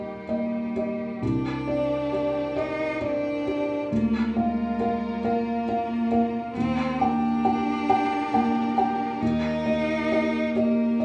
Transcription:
Already playing: felt piano D#2 A#3 G4 D#5, cello G3, string section A#3 D#4 G4
0.29 felt piano A#3 D#5
0.76 felt piano G4 D#5
1.22 felt piano C2, string section D#3 C4 G4, cello D4
1.67 felt piano C4 D5
2.12 felt piano G4 D5
2.56 cello D#4, felt piano G4 D#5
3.01 felt piano C4 D5, cello D4
3.47 felt piano G4 D5
3.90 felt piano D2, string section A#3 F4 A#4, cello A#3
4.36 cello G#3, felt piano A#3 F5
4.80 felt piano A#4 F5
5.23 cello A#3, felt piano A#4 F5
5.68 felt piano A#3 F5
6.11 felt piano A#4 F5
6.54 felt piano D#2, string section A#3 G4 A#4, cello C4
7.00 felt piano A#3 G5, cello D4
7.45 felt piano G4 G5
7.89 felt piano G4 G5
8.34 felt piano A#3 G5
8.78 felt piano G4 G5
9.21 felt piano D#2, cello D#4
9.66 felt piano A#3 D#5
10.12 felt piano G4 D#5
10.55 cello A#3, felt piano G4 D#5
11.00 felt piano A#3 D#5

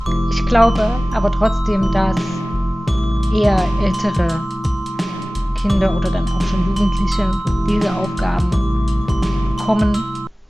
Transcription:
0.06 sub bass F1, tine electric piano C3 F3 A3 E4, glockenspiel D6
0.62 glockenspiel C6
0.75 snare
1.11 sub bass F1, glockenspiel C6
1.46 glockenspiel E6
1.80 sub bass E1, tine electric piano C3 F3 A3 E4, glockenspiel C6
2.17 snare
2.53 sub bass F1
2.87 sub bass A1, tine electric piano C3 G3 A3 E4, glockenspiel D6, kick, closed hi-hat
3.23 closed hi-hat
3.43 sub bass G1, tine electric piano C3 G3 A3 E4, glockenspiel C6, kick, closed hi-hat
3.58 sub bass G1, snare, closed hi-hat
3.94 glockenspiel C6, closed hi-hat
4.14 kick, closed hi-hat
4.29 glockenspiel E6, closed hi-hat
4.51 closed hi-hat
4.64 glockenspiel C6, kick, closed hi-hat
4.86 closed hi-hat
4.99 snare, closed hi-hat
5.22 closed hi-hat
5.35 sub bass E1, closed hi-hat
5.58 closed hi-hat
5.70 sub bass F1, tine electric piano C3 F3 A3 E4, glockenspiel D6, kick, closed hi-hat
6.05 closed hi-hat
6.27 glockenspiel C6, closed hi-hat
6.40 snare, closed hi-hat
6.76 sub bass F1, glockenspiel C6, closed hi-hat
6.97 closed hi-hat
7.12 glockenspiel E6, closed hi-hat
7.33 closed hi-hat
7.45 sub bass E1, tine electric piano C3 F3 A3 E4, glockenspiel C6, kick, closed hi-hat
7.68 snare, closed hi-hat
7.81 snare, closed hi-hat
8.04 closed hi-hat
8.17 sub bass F1, closed hi-hat
8.39 kick, closed hi-hat
8.52 sub bass A1, tine electric piano C3 G3 A3 E4, glockenspiel D6, kick, closed hi-hat
8.88 closed hi-hat
9.08 sub bass G1, tine electric piano C3 G3 A3 E4, glockenspiel C6, kick, closed hi-hat
9.22 sub bass G1, snare, closed hi-hat
9.58 glockenspiel C6, closed hi-hat
9.79 kick, closed hi-hat
9.94 glockenspiel E6, closed hi-hat
10.15 closed hi-hat

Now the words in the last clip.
ich glaube aber trotzdem, dass eher ältere Kinder oder dann auch schon Jugendliche diese Aufgaben bekommen,